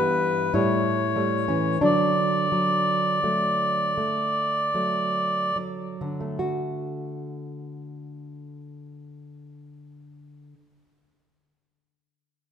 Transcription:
0, 0, Header, 1, 3, 480
1, 0, Start_track
1, 0, Key_signature, 2, "major"
1, 0, Tempo, 1181102
1, 215, Tempo, 1293103
1, 695, Time_signature, 3, 2, 24, 8
1, 695, Tempo, 1408451
1, 1175, Tempo, 1515152
1, 1655, Tempo, 1662050
1, 3898, End_track
2, 0, Start_track
2, 0, Title_t, "Bandoneon"
2, 0, Program_c, 0, 23
2, 0, Note_on_c, 0, 71, 56
2, 217, Note_off_c, 0, 71, 0
2, 217, Note_on_c, 0, 73, 55
2, 696, Note_off_c, 0, 73, 0
2, 703, Note_on_c, 0, 74, 55
2, 1894, Note_off_c, 0, 74, 0
2, 3898, End_track
3, 0, Start_track
3, 0, Title_t, "Nylon-string guitar"
3, 0, Program_c, 1, 24
3, 0, Note_on_c, 1, 43, 49
3, 0, Note_on_c, 1, 52, 39
3, 0, Note_on_c, 1, 59, 43
3, 0, Note_on_c, 1, 67, 69
3, 200, Note_off_c, 1, 52, 0
3, 200, Note_off_c, 1, 59, 0
3, 200, Note_off_c, 1, 67, 0
3, 203, Note_off_c, 1, 43, 0
3, 218, Note_on_c, 1, 64, 63
3, 219, Note_on_c, 1, 45, 50
3, 222, Note_on_c, 1, 55, 48
3, 443, Note_off_c, 1, 55, 0
3, 448, Note_on_c, 1, 55, 34
3, 451, Note_on_c, 1, 57, 37
3, 557, Note_off_c, 1, 64, 0
3, 569, Note_on_c, 1, 61, 53
3, 571, Note_off_c, 1, 55, 0
3, 573, Note_on_c, 1, 52, 39
3, 682, Note_off_c, 1, 57, 0
3, 683, Note_off_c, 1, 45, 0
3, 688, Note_off_c, 1, 52, 0
3, 690, Note_off_c, 1, 61, 0
3, 692, Note_on_c, 1, 62, 57
3, 694, Note_on_c, 1, 50, 44
3, 696, Note_on_c, 1, 54, 44
3, 929, Note_off_c, 1, 54, 0
3, 933, Note_on_c, 1, 54, 35
3, 1172, Note_off_c, 1, 54, 0
3, 1176, Note_on_c, 1, 54, 30
3, 1177, Note_on_c, 1, 57, 32
3, 1398, Note_off_c, 1, 54, 0
3, 1398, Note_off_c, 1, 57, 0
3, 1411, Note_on_c, 1, 57, 32
3, 1652, Note_off_c, 1, 57, 0
3, 1654, Note_on_c, 1, 54, 30
3, 1656, Note_on_c, 1, 57, 32
3, 1878, Note_off_c, 1, 62, 0
3, 1879, Note_off_c, 1, 54, 0
3, 1880, Note_off_c, 1, 57, 0
3, 1890, Note_on_c, 1, 54, 29
3, 2017, Note_off_c, 1, 50, 0
3, 2020, Note_on_c, 1, 50, 41
3, 2076, Note_on_c, 1, 57, 34
3, 2130, Note_on_c, 1, 66, 42
3, 2131, Note_off_c, 1, 54, 0
3, 3326, Note_off_c, 1, 50, 0
3, 3383, Note_off_c, 1, 57, 0
3, 3437, Note_off_c, 1, 66, 0
3, 3898, End_track
0, 0, End_of_file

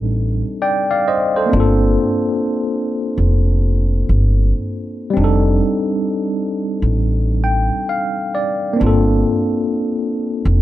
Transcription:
0, 0, Header, 1, 3, 480
1, 0, Start_track
1, 0, Key_signature, -2, "minor"
1, 0, Tempo, 909091
1, 807, Time_signature, 4, 2, 24, 8
1, 5605, End_track
2, 0, Start_track
2, 0, Title_t, "Tine electric piano"
2, 0, Program_c, 0, 4
2, 0, Control_c, 0, 64, 127
2, 0, Note_on_c, 0, 55, 76
2, 0, Note_on_c, 0, 60, 63
2, 0, Note_on_c, 0, 62, 66
2, 0, Note_on_c, 0, 63, 64
2, 0, Note_on_c, 0, 69, 81
2, 324, Note_off_c, 0, 69, 0
2, 326, Note_on_c, 0, 74, 66
2, 328, Note_on_c, 0, 79, 70
2, 468, Note_off_c, 0, 74, 0
2, 478, Note_on_c, 0, 77, 66
2, 480, Note_on_c, 0, 74, 58
2, 563, Note_off_c, 0, 77, 0
2, 564, Note_off_c, 0, 74, 0
2, 569, Note_on_c, 0, 75, 66
2, 570, Note_on_c, 0, 72, 57
2, 710, Note_off_c, 0, 75, 0
2, 711, Note_off_c, 0, 72, 0
2, 720, Note_on_c, 0, 72, 63
2, 724, Note_on_c, 0, 69, 50
2, 768, Note_off_c, 0, 55, 0
2, 772, Note_on_c, 0, 58, 65
2, 777, Note_off_c, 0, 60, 0
2, 786, Note_off_c, 0, 62, 0
2, 786, Note_off_c, 0, 79, 0
2, 790, Note_on_c, 0, 60, 62
2, 795, Note_off_c, 0, 63, 0
2, 808, Note_on_c, 0, 62, 68
2, 813, Control_c, 0, 64, 0
2, 827, Note_on_c, 0, 65, 65
2, 838, Note_off_c, 0, 69, 0
2, 844, Note_on_c, 0, 69, 77
2, 896, Control_c, 0, 64, 127
2, 946, Note_off_c, 0, 72, 0
2, 2688, Note_off_c, 0, 58, 0
2, 2694, Note_on_c, 0, 55, 71
2, 2697, Note_off_c, 0, 60, 0
2, 2706, Note_off_c, 0, 62, 0
2, 2711, Note_on_c, 0, 60, 66
2, 2716, Note_off_c, 0, 65, 0
2, 2724, Note_off_c, 0, 69, 0
2, 2729, Note_on_c, 0, 62, 63
2, 2733, Control_c, 0, 64, 0
2, 2748, Note_on_c, 0, 63, 64
2, 2767, Note_on_c, 0, 69, 80
2, 2823, Control_c, 0, 64, 127
2, 3927, Note_on_c, 0, 79, 65
2, 4150, Note_off_c, 0, 79, 0
2, 4167, Note_on_c, 0, 77, 67
2, 4390, Note_off_c, 0, 77, 0
2, 4407, Note_on_c, 0, 74, 67
2, 4609, Note_off_c, 0, 55, 0
2, 4611, Note_on_c, 0, 58, 72
2, 4618, Note_off_c, 0, 60, 0
2, 4627, Note_off_c, 0, 62, 0
2, 4628, Note_on_c, 0, 60, 58
2, 4630, Note_off_c, 0, 74, 0
2, 4636, Note_off_c, 0, 63, 0
2, 4645, Note_on_c, 0, 62, 63
2, 4646, Note_off_c, 0, 69, 0
2, 4653, Control_c, 0, 64, 0
2, 4665, Note_on_c, 0, 65, 65
2, 4681, Note_on_c, 0, 69, 76
2, 4731, Control_c, 0, 64, 127
2, 5605, Note_off_c, 0, 58, 0
2, 5605, Note_off_c, 0, 60, 0
2, 5605, Note_off_c, 0, 62, 0
2, 5605, Note_off_c, 0, 65, 0
2, 5605, Note_off_c, 0, 69, 0
2, 5605, End_track
3, 0, Start_track
3, 0, Title_t, "Upright bass"
3, 0, Program_c, 1, 32
3, 0, Note_on_c, 1, 33, 79
3, 218, Note_off_c, 1, 33, 0
3, 808, Note_on_c, 1, 31, 97
3, 1030, Note_off_c, 1, 31, 0
3, 1677, Note_on_c, 1, 29, 82
3, 2135, Note_off_c, 1, 29, 0
3, 2160, Note_on_c, 1, 31, 80
3, 2381, Note_off_c, 1, 31, 0
3, 2728, Note_on_c, 1, 29, 91
3, 2951, Note_off_c, 1, 29, 0
3, 3602, Note_on_c, 1, 33, 78
3, 4058, Note_off_c, 1, 33, 0
3, 4651, Note_on_c, 1, 31, 95
3, 4872, Note_off_c, 1, 31, 0
3, 5519, Note_on_c, 1, 29, 93
3, 5605, Note_off_c, 1, 29, 0
3, 5605, End_track
0, 0, End_of_file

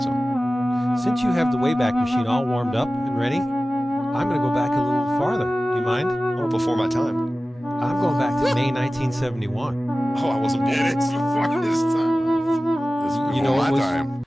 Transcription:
0, 0, Header, 1, 3, 480
1, 0, Start_track
1, 0, Key_signature, 2, "minor"
1, 0, Tempo, 500000
1, 13667, End_track
2, 0, Start_track
2, 0, Title_t, "Duduk"
2, 0, Program_c, 0, 69
2, 0, Note_on_c, 0, 61, 79
2, 355, Note_on_c, 0, 59, 84
2, 369, Note_off_c, 0, 61, 0
2, 2617, Note_off_c, 0, 59, 0
2, 2632, Note_on_c, 0, 61, 69
2, 3843, Note_on_c, 0, 62, 94
2, 3858, Note_off_c, 0, 61, 0
2, 5015, Note_on_c, 0, 66, 84
2, 5029, Note_off_c, 0, 62, 0
2, 6176, Note_on_c, 0, 64, 92
2, 6190, Note_off_c, 0, 66, 0
2, 7035, Note_off_c, 0, 64, 0
2, 7310, Note_on_c, 0, 62, 86
2, 8960, Note_off_c, 0, 62, 0
2, 9487, Note_on_c, 0, 62, 58
2, 9542, Note_on_c, 0, 61, 92
2, 9557, Note_off_c, 0, 62, 0
2, 10644, Note_on_c, 0, 62, 110
2, 10658, Note_off_c, 0, 61, 0
2, 11096, Note_on_c, 0, 66, 70
2, 11110, Note_off_c, 0, 62, 0
2, 11165, Note_on_c, 0, 64, 100
2, 11180, Note_off_c, 0, 66, 0
2, 12257, Note_on_c, 0, 62, 92
2, 12272, Note_off_c, 0, 64, 0
2, 12789, Note_on_c, 0, 61, 93
2, 12803, Note_off_c, 0, 62, 0
2, 13609, Note_off_c, 0, 61, 0
2, 13667, End_track
3, 0, Start_track
3, 0, Title_t, "Cello section"
3, 0, Program_c, 1, 48
3, 0, Note_on_c, 1, 47, 43
3, 3804, Note_off_c, 1, 47, 0
3, 3815, Note_on_c, 1, 47, 47
3, 13667, Note_off_c, 1, 47, 0
3, 13667, End_track
0, 0, End_of_file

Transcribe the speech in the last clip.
So Since you have the Wayback Machine all warmed up and ready, Mm-hmm. I'm going to go back a little farther. Do you mind? oh, before my time. I'm going back to May 1971. Oh, I wasn't born. And it's before his time, man. This is You know my what was- time.